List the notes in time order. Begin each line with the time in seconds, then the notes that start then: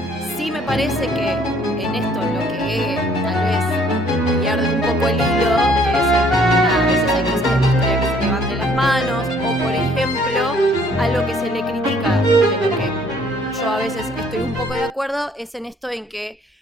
Already playing: F2 F3 G#3 C4 F4 G#4 G#5
0.09 G5
0.29 C4 G#4 F5
0.48 A3 A4 D#5
0.58 B3 B4
0.67 C#2 C#3 G#3 C#4 E4 C#5 G#5, tam-tam
0.87 G#3 E4 G#5
0.96 D#4 D#5
1.05 C#2 G#3 C#4 E4 E5 G#5
1.25 G#3 E4 G#5
1.44 C#2 G#3 C#4 E4 G#4 C#5 G#5
1.63 G#3 E4 G#4 G#5
1.82 A1 A2 A3 C#4 E4 A4 A5
2.02 E3 C#4 E4 A5
2.20 A1 A3 B3 C#4 E4 B4 A5
2.39 C#4 D#4 E4 D#5 A5
2.58 A1 C#4 E4 C#5 A5
2.77 B3 C#4 E4 B4 A5
2.86 C#4 C#5
2.96 F#2 D#4 F#4 D#5 A5
3.14 F#3 D#4 F#4 A5
3.24 E4 E5
3.33 F#2 A3 D#4 F#4 F#5 A5
3.52 D#4 F#4 A5
3.70 F#2 D#4 F#4 D#5 A5
3.88 A3 D#4 F#4 A4 A5
4.07 E2 B3 C#4 G#4 B4 G#5
4.26 E3 C#4 G#4 G#5
4.44 E2 G#3 C#4 G#4 C#5 G#5
4.63 C#4 G#4 G#5
4.82 E2 C#4 D#4 G#4 D#5 G#5
5.00 C#4 G#4 C#5 G#5
5.18 C#2 C#3 C#4 F4 G#4 F5 G#5
5.38 G#3 C#4 G#4 G#5
5.56 C#2 C#4 G#4 G#5
5.75 C#4 G#4 G#5
5.85 G4 G5
5.93 C#2 C#4 F4 G#4 F5 G#5
6.13 C#4 G#4 G#5
6.31 A#1 A#2 C#4 F#4 F#5 A#5
6.50 F#3 C#4 F#4 A#5
6.68 A#1 A#3 C#4 D#4 F#4 D#5 A#5
6.87 C#4 F#4 A#5
7.06 A#1 C#4 F#4 C#5 A#5
7.25 F#3 C#4 F#4 A#5
7.34 G#3 G#4
7.44 C2 C3 A#3 C4 G4 A#4 A#5
7.63 G3 C4 G4 A#5
7.72 C4 C5
7.82 C2 A#3 C4 E4 G4 E5 A#5
8.02 C4 G4 A#5
8.21 C#2 C#3 G#3 F4 G#4 G#5
8.40 G#3 F4 G#5
8.50 A#3 A#4
8.60 C2 C3 F3 C4 F4 C5 G5
8.80 F3 C4 F4 G5
8.99 C2 F3 F4 D#5
9.19 F3 F4
9.29 F5
9.39 C2 C3 G3 E4 G5
9.58 F2 G3 D#4 E4 G4 D#5
9.66 F3
9.70 C4
9.75 F4 G#4
9.79 F1 F2 G#3 F5
9.97 C5 C6
10.16 A#4 G#5 A#5
10.35 G#4 G#5
10.54 G4 G5 G#5
10.73 F2 F4 F5
10.79 G3
10.83 D#4 F4
10.88 A#4
10.92 F1 F2 A#3 D#4 D#5
11.29 G5
11.67 G5
11.85 G#2 C#4 C#5
11.91 G#3
11.95 D#4
12.00 C4 C5
12.04 G#1 G#2 D#4 D#5
12.23 A#4 A#5
12.42 G#3 G#4 G#5
12.62 A#2 G4 G5
12.67 G3
12.71 C#4 F4 F5
12.76 G3 D#4 C#5
12.80 A#1 A#2 D#5 G5
13.01 C3
13.05 G#3 C#4
13.10 F4 C#5
13.14 C3 C4 C5
13.19 C2 C4 C5
13.58 F5
13.78 C3 C6
13.84 G3
13.88 E4
13.93 C5
13.97 C2 C3 A#5
14.16 F2 D#4 D#5 G#5
14.22 G#3
14.27 F4
14.31 C5
14.35 F1 F2 F4 F5
14.55 C5 C6
14.73 A#3 A#4 G#5 A#5